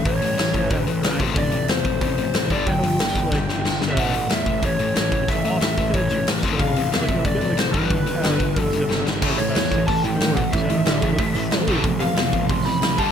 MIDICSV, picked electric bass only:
0, 0, Header, 1, 2, 480
1, 0, Start_track
1, 0, Tempo, 327332
1, 81, Time_signature, 4, 2, 24, 8
1, 19222, End_track
2, 0, Start_track
2, 0, Title_t, "Picked electric bass"
2, 0, Program_c, 0, 34
2, 80, Note_on_c, 0, 33, 82
2, 276, Note_off_c, 0, 33, 0
2, 330, Note_on_c, 0, 33, 85
2, 522, Note_off_c, 0, 33, 0
2, 559, Note_on_c, 0, 33, 86
2, 755, Note_off_c, 0, 33, 0
2, 796, Note_on_c, 0, 33, 85
2, 993, Note_off_c, 0, 33, 0
2, 1037, Note_on_c, 0, 33, 87
2, 1233, Note_off_c, 0, 33, 0
2, 1283, Note_on_c, 0, 33, 87
2, 1476, Note_off_c, 0, 33, 0
2, 1515, Note_on_c, 0, 33, 94
2, 1711, Note_off_c, 0, 33, 0
2, 1760, Note_on_c, 0, 33, 80
2, 1954, Note_off_c, 0, 33, 0
2, 1995, Note_on_c, 0, 33, 85
2, 2191, Note_off_c, 0, 33, 0
2, 2239, Note_on_c, 0, 33, 89
2, 2433, Note_off_c, 0, 33, 0
2, 2484, Note_on_c, 0, 40, 90
2, 2675, Note_off_c, 0, 40, 0
2, 2716, Note_on_c, 0, 33, 84
2, 2910, Note_off_c, 0, 33, 0
2, 2958, Note_on_c, 0, 33, 94
2, 3151, Note_off_c, 0, 33, 0
2, 3187, Note_on_c, 0, 33, 95
2, 3385, Note_off_c, 0, 33, 0
2, 3438, Note_on_c, 0, 33, 90
2, 3631, Note_off_c, 0, 33, 0
2, 3668, Note_on_c, 0, 31, 89
2, 3865, Note_off_c, 0, 31, 0
2, 3913, Note_on_c, 0, 31, 82
2, 4107, Note_off_c, 0, 31, 0
2, 4159, Note_on_c, 0, 31, 91
2, 4351, Note_off_c, 0, 31, 0
2, 4389, Note_on_c, 0, 31, 91
2, 4585, Note_off_c, 0, 31, 0
2, 4620, Note_on_c, 0, 31, 87
2, 4820, Note_off_c, 0, 31, 0
2, 4873, Note_on_c, 0, 31, 97
2, 5067, Note_off_c, 0, 31, 0
2, 5109, Note_on_c, 0, 31, 87
2, 5304, Note_off_c, 0, 31, 0
2, 5350, Note_on_c, 0, 31, 81
2, 5545, Note_off_c, 0, 31, 0
2, 5586, Note_on_c, 0, 31, 84
2, 5821, Note_off_c, 0, 31, 0
2, 5821, Note_on_c, 0, 33, 96
2, 6020, Note_off_c, 0, 33, 0
2, 6062, Note_on_c, 0, 33, 85
2, 6260, Note_off_c, 0, 33, 0
2, 6297, Note_on_c, 0, 40, 87
2, 6498, Note_off_c, 0, 40, 0
2, 6541, Note_on_c, 0, 33, 93
2, 6740, Note_off_c, 0, 33, 0
2, 6791, Note_on_c, 0, 33, 99
2, 6986, Note_off_c, 0, 33, 0
2, 7018, Note_on_c, 0, 33, 87
2, 7218, Note_off_c, 0, 33, 0
2, 7259, Note_on_c, 0, 33, 87
2, 7656, Note_off_c, 0, 33, 0
2, 7746, Note_on_c, 0, 33, 90
2, 7943, Note_off_c, 0, 33, 0
2, 7972, Note_on_c, 0, 33, 96
2, 8175, Note_off_c, 0, 33, 0
2, 8225, Note_on_c, 0, 33, 83
2, 8423, Note_off_c, 0, 33, 0
2, 8471, Note_on_c, 0, 33, 81
2, 8667, Note_off_c, 0, 33, 0
2, 8708, Note_on_c, 0, 33, 85
2, 8905, Note_off_c, 0, 33, 0
2, 8943, Note_on_c, 0, 33, 91
2, 9143, Note_off_c, 0, 33, 0
2, 9195, Note_on_c, 0, 33, 88
2, 9390, Note_off_c, 0, 33, 0
2, 9428, Note_on_c, 0, 33, 85
2, 9626, Note_off_c, 0, 33, 0
2, 9671, Note_on_c, 0, 33, 91
2, 9868, Note_off_c, 0, 33, 0
2, 9933, Note_on_c, 0, 33, 82
2, 10121, Note_off_c, 0, 33, 0
2, 10170, Note_on_c, 0, 40, 85
2, 10360, Note_off_c, 0, 40, 0
2, 10396, Note_on_c, 0, 33, 87
2, 10592, Note_off_c, 0, 33, 0
2, 10630, Note_on_c, 0, 33, 97
2, 10828, Note_off_c, 0, 33, 0
2, 10879, Note_on_c, 0, 33, 91
2, 11074, Note_off_c, 0, 33, 0
2, 11135, Note_on_c, 0, 33, 84
2, 11324, Note_off_c, 0, 33, 0
2, 11350, Note_on_c, 0, 31, 76
2, 11550, Note_off_c, 0, 31, 0
2, 11588, Note_on_c, 0, 31, 90
2, 11789, Note_off_c, 0, 31, 0
2, 11856, Note_on_c, 0, 31, 85
2, 12046, Note_off_c, 0, 31, 0
2, 12093, Note_on_c, 0, 31, 90
2, 12284, Note_off_c, 0, 31, 0
2, 12315, Note_on_c, 0, 31, 77
2, 12514, Note_off_c, 0, 31, 0
2, 12565, Note_on_c, 0, 31, 90
2, 12760, Note_off_c, 0, 31, 0
2, 12824, Note_on_c, 0, 31, 98
2, 13012, Note_off_c, 0, 31, 0
2, 13058, Note_on_c, 0, 31, 95
2, 13249, Note_off_c, 0, 31, 0
2, 13292, Note_on_c, 0, 32, 76
2, 13524, Note_off_c, 0, 32, 0
2, 13524, Note_on_c, 0, 33, 92
2, 13721, Note_off_c, 0, 33, 0
2, 13785, Note_on_c, 0, 33, 88
2, 13973, Note_off_c, 0, 33, 0
2, 14012, Note_on_c, 0, 40, 85
2, 14206, Note_off_c, 0, 40, 0
2, 14243, Note_on_c, 0, 33, 79
2, 14441, Note_off_c, 0, 33, 0
2, 14490, Note_on_c, 0, 33, 83
2, 14685, Note_off_c, 0, 33, 0
2, 14722, Note_on_c, 0, 33, 85
2, 14920, Note_off_c, 0, 33, 0
2, 14971, Note_on_c, 0, 33, 88
2, 15363, Note_off_c, 0, 33, 0
2, 15447, Note_on_c, 0, 33, 85
2, 15644, Note_off_c, 0, 33, 0
2, 15696, Note_on_c, 0, 33, 85
2, 15889, Note_off_c, 0, 33, 0
2, 15928, Note_on_c, 0, 33, 90
2, 16124, Note_off_c, 0, 33, 0
2, 16165, Note_on_c, 0, 33, 89
2, 16362, Note_off_c, 0, 33, 0
2, 16403, Note_on_c, 0, 33, 94
2, 16601, Note_off_c, 0, 33, 0
2, 16648, Note_on_c, 0, 33, 94
2, 16844, Note_off_c, 0, 33, 0
2, 16896, Note_on_c, 0, 33, 88
2, 17089, Note_off_c, 0, 33, 0
2, 17126, Note_on_c, 0, 33, 89
2, 17323, Note_off_c, 0, 33, 0
2, 17360, Note_on_c, 0, 33, 99
2, 17560, Note_off_c, 0, 33, 0
2, 17618, Note_on_c, 0, 33, 78
2, 17810, Note_off_c, 0, 33, 0
2, 17839, Note_on_c, 0, 40, 93
2, 18039, Note_off_c, 0, 40, 0
2, 18080, Note_on_c, 0, 33, 83
2, 18279, Note_off_c, 0, 33, 0
2, 18321, Note_on_c, 0, 33, 96
2, 18520, Note_off_c, 0, 33, 0
2, 18566, Note_on_c, 0, 33, 89
2, 18763, Note_off_c, 0, 33, 0
2, 18806, Note_on_c, 0, 33, 89
2, 19002, Note_off_c, 0, 33, 0
2, 19037, Note_on_c, 0, 31, 79
2, 19222, Note_off_c, 0, 31, 0
2, 19222, End_track
0, 0, End_of_file